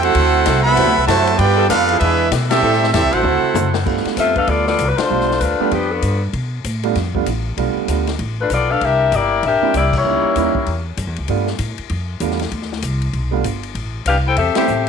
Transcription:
Already playing: upright bass E2
0.00 trombone section A3 C4 F#4, trumpet section E4 A4 C5 F#5, ride
0.15 upright bass D2, kick, ride
0.46 upright bass C2, kick, snare, hi-hat pedal, ride
0.61 trombone section C3 F#3 B3, trumpet section A4 E5 F#5 B5
0.76 upright bass E2, saxophone section F#3 D4 E4 C5, kick, ride
0.86 upright bass D2
0.96 upright bass C2
1.05 upright bass F#2, trombone section C3 F#3 A3, saxophone section F#3 D4 E4 C5, trumpet section F#4 C5 E5 A5, kick, hi-hat pedal, ride
1.09 snare
1.27 ride
1.36 upright bass G2, trombone section B3 D4 G4, trumpet section F4 B4 D5 G5, kick, ride
1.57 saxophone section G3 B3 F4 A4
1.67 upright bass F2, trombone section B3 D4 F4, trumpet section D4 A4 B4 F5, kick, snare, hi-hat pedal, ride
1.89 saxophone section F3 D4 E4 G#4, ride
1.99 upright bass E2, trombone section G#3 B3 E4, trumpet section D4 G#4 B4 E5, kick, ride
2.31 upright bass B2, kick, snare, hi-hat pedal, ride
2.48 trombone section G3 C4 E4, trumpet section C4 G4 A4 E5, snare, ride
2.62 upright bass A2, saxophone section G3 C4 E4 A4
2.73 snare
2.84 snare
2.92 upright bass E2, trombone section G3 C4 E4, trumpet section C4 G4 A4 E5, kick, snare, hi-hat pedal, ride
3.03 upright bass C2
3.10 upright bass A1, saxophone section F#3 D4 E4 C5, trombone section A3 C4 F#4, trumpet section E4 A4 C5 F#5, ride
3.23 upright bass D2, mid tom
3.43 muted upright bass stroke
3.54 upright bass F#2, hi-hat pedal, mid tom
3.74 snare
3.85 upright bass G2, grand piano G3 A3 B3 D4 F4, kick, crash
3.97 snare
4.05 muted upright bass stroke, snare, ride
4.17 upright bass F2, saxophone section C4 F4 A4 E5, kick, snare, hi-hat pedal, ride
4.36 saxophone section D4 A4 B4 F5, kick, ride
4.47 upright bass D2, saxophone section B3 F4 A4 D5, kick, ride
4.67 saxophone section B3 F4 A4 D5, snare
4.78 upright bass C2, kick, hi-hat pedal, ride
4.88 saxophone section B4
4.97 saxophone section A3 D4 F4 C5, snare, ride
5.10 upright bass B1, grand piano G3 A3 B3 D4 F4
5.21 snare
5.31 snare
5.40 upright bass D2, saxophone section A3 D4 F4 B4, kick, hi-hat pedal, ride
5.60 grand piano G3 A3 B3 D4 G4, muted upright bass stroke
5.71 upright bass F2, saxophone section F3 B3 D4 G4, kick, ride
5.91 saxophone section F3 B3 D4 A4
6.02 upright bass G2, kick, hi-hat pedal, ride
6.33 upright bass B2, kick, ride
6.64 upright bass A2, kick, hi-hat pedal, ride
6.83 grand piano G3 A3 B3 D4 F4, ride
6.95 upright bass F2, kick, snare, ride
7.15 grand piano G3 A3 B3 D4 F4, kick
7.26 upright bass A1, kick, hi-hat pedal, ride
7.57 upright bass B1, grand piano G3 A3 B3 D4 F4, kick, ride
7.75 muted upright bass stroke
7.88 upright bass D2, grand piano G3 A3 B3 D4 F4, kick, hi-hat pedal, ride
8.07 snare, ride
8.19 upright bass A1, kick, ride
8.41 saxophone section A3 D4 F4 B4
8.50 upright bass B1, saxophone section B3 F4 A4 D5, kick, hi-hat pedal, ride
8.70 saxophone section D4 A4 B4 F5
8.81 upright bass C2, saxophone section D4 G4 A#4 E5, kick, ride
9.12 upright bass G1, saxophone section E4 G4 D5, kick, hi-hat pedal, ride
9.16 saxophone section A#3
9.43 upright bass A#1, saxophone section G4 A#4 E5, kick, ride
9.47 saxophone section D4
9.62 grand piano G3 A#3 C4 D4 E4, muted upright bass stroke
9.74 upright bass C2, saxophone section A#3 E4 G4 D5, kick, hi-hat pedal, ride
9.93 saxophone section A#3 E4 G4 C#5, kick, crash
10.05 upright bass C#2, grand piano G3 A#3 C#4 D#4 E4
10.23 muted upright bass stroke
10.36 upright bass D#2, grand piano G3 A#3 C#4 D#4 E4, kick, hi-hat pedal, ride
10.55 muted upright bass stroke, kick
10.66 upright bass E2, kick, ride
10.97 upright bass F#2, kick, hi-hat pedal, ride
11.07 upright bass E2
11.16 upright bass C#2, ride
11.28 upright bass G2, grand piano G3 A3 B3 D4 F4, kick, ride
11.47 snare
11.59 upright bass A2, kick, hi-hat pedal, ride
11.78 muted upright bass stroke, ride
11.89 upright bass F2, kick, ride
12.20 upright bass E2, grand piano G3 A3 B3 D4 F4, kick, hi-hat pedal, ride
12.31 snare
12.39 snare, ride
12.52 upright bass D2, kick, ride
12.62 snare
12.72 snare
12.82 upright bass C2, kick, hi-hat pedal, ride
13.02 ride
13.13 upright bass B1, kick, ride
13.31 grand piano G3 A3 B3 D4 F4
13.44 upright bass G1, kick, hi-hat pedal, ride
13.63 ride
13.75 upright bass A1, kick, ride
14.05 upright bass C2, saxophone section D4 G4 B4 F5, kick, hi-hat pedal, ride
14.27 saxophone section E4 A4 C5 G5
14.36 upright bass E2, saxophone section C4 G4 A4 E5, kick, ride
14.55 grand piano G3 A3 B3 C4 E4, saxophone section C4 G4 A4 E5, muted upright bass stroke, snare, ride
14.67 upright bass A1, hi-hat pedal

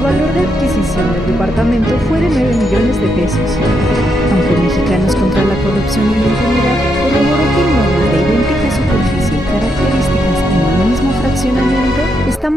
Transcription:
Already playing: detuned saw bass D#1, trombone section A#2 D#3, ambient pad D#3 F#3 D#4 C#5, french horn section F#3 C#5, violin section C#5 D#5, grand piano D#5
0.07 tuba D#2, double bass section D#2, synth pluck D#3, cello section C#4, viola section F#4, grand piano D#5
0.37 double bass section D#2, tuba D#2, synth pluck F#3, viola section F#4
0.66 tuba D#2, double bass section D#2, synth pluck A#3, viola section D#4
0.95 tuba D#2, double bass section D#2, synth pluck D#3, cello section A#3, grand piano F4 F5, viola section F#4
1.25 tuba D#2, double bass section D#2, synth pluck A#3, viola section F#4
1.54 tuba D#2, double bass section D#2, synth pluck F#3, viola section D#4
1.83 tuba G#1, detuned saw bass G#1, double bass section G#1, trombone section B2 D#3, ambient pad D#3 D#4 G#4 B4, cello section G#3, synth pluck G#3, viola section G#4, french horn section G#4 B4, violin section B4 D#5
2.13 tuba G#1, double bass section G#1, synth pluck B3, viola section G#4
2.43 tuba G#1, double bass section G#1, viola section D#4, synth pluck D#4
2.72 tuba G#1, double bass section G#1, cello section G#3, synth pluck G#3, viola section G#4
3.02 tuba G#1, double bass section G#1, synth pluck D#4, viola section G#4
3.31 tuba G#1, double bass section G#1, synth pluck B3, viola section D#4
3.60 double bass section G#1, tuba G#1, synth pluck G#3, cello section B3, viola section G#4, grand piano C#5
3.89 tuba G#1, double bass section G#1, synth pluck B3, viola section G#4
4.19 tuba G#1, double bass section G#1, viola section D#4, synth pluck D#4
4.48 tuba G#1, double bass section G#1, synth pluck G#3, cello section C#4, viola section G#4
4.77 tuba G#1, double bass section G#1, synth pluck D#4, viola section G#4
5.06 double bass section G#1, tuba G#1, grand piano B3 B4, synth pluck B3, viola section D#4
5.36 detuned saw bass C#2, double bass section C#2, tuba C#2, trombone section C#3 F3, synth pluck C#3, ambient pad F3 C#4 G#4 C#5, cello section C#4, viola section G#4, french horn section G#4 C#5, violin section C#5 F5
5.66 tuba C#2, double bass section C#2, synth pluck F3, viola section G#4
5.95 tuba C#2, double bass section C#2, synth pluck G#3, viola section F4
6.24 double bass section C#2, tuba C#2, synth pluck C#3, cello section F4, viola section G#4
6.53 double bass section C#2, tuba C#2, synth pluck G#3, viola section G#4, grand piano A#4
6.83 tuba C#2, double bass section C#2, synth pluck F3, viola section F4
7.12 double bass section C#2, tuba C#2, synth pluck C#3, viola section G#4, cello section G#4
7.41 double bass section C#2, tuba C#2, synth pluck F3, viola section G#4, grand piano B4
7.71 double bass section C#2, tuba C#2, synth pluck G#3, viola section F4
8.00 double bass section C#2, tuba C#2, synth pluck C#3, cello section D#4, viola section G#4
8.30 tuba C#2, double bass section C#2, synth pluck G#3, viola section G#4
8.60 double bass section C#2, tuba C#2, synth pluck F3, viola section F4
8.88 detuned saw bass F#1, tuba F#1, double bass section F#2, trombone section C#3 F#3, synth pluck F#3, ambient pad F#3 C#4 F#4 C#5, cello section C#4, viola section F#4, french horn section F#4 C#5, violin section C#5 F#5
9.18 tuba F#1, double bass section F#2, synth pluck A#3, viola section F#4
9.47 tuba F#1, double bass section F#2, viola section C#4, synth pluck C#4, grand piano D#4 D#5
9.77 tuba F#1, double bass section F#2, synth pluck F#3, cello section C#4, viola section F#4
10.06 tuba F#1, double bass section F#2, synth pluck C#4, viola section F#4
10.36 tuba F#1, double bass section F#2, synth pluck A#3, viola section C#4
10.66 tuba F#1, double bass section F#2, synth pluck F#3, cello section A#3, viola section F#4
10.96 tuba F#1, double bass section F#2, synth pluck A#3, viola section F#4
11.25 tuba F#1, double bass section F#2, synth pluck C#4, viola section C#4, grand piano F#4 F#5
11.54 tuba F#1, double bass section F#2, synth pluck F#3, french horn section B3, viola section F#4, cello section B4, violin section B5
11.84 tuba F#1, double bass section F#2, synth pluck C#4, viola section F#4
12.13 tuba F#1, double bass section F#2, synth pluck A#3, viola section C#4

